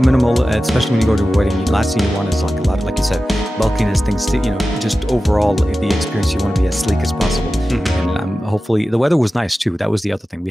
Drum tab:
HH |xxxxxxxxxxxxxxxx|xxxxxxxxxxxxxxxx|xxxxxxxxxxxxxxxx|----------------|
CP |----------------|----------------|----------------|x---------------|
SD |----o----o--o---|----o-------o---|----o----o--o---|o---------------|
FT |----------------|----------------|----------------|o---------------|
BD |o-o-----o-------|o-------o-----o-|o-o---o-o-------|----------------|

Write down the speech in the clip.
minimal, especially when you go to a wedding. You, last thing you want is like a lot of, like you said, bulkiness, things to, you know, just overall the experience. You want to be as sleek as possible. Mm-hmm. And I'm hopefully the weather was nice too. That was the other thing. We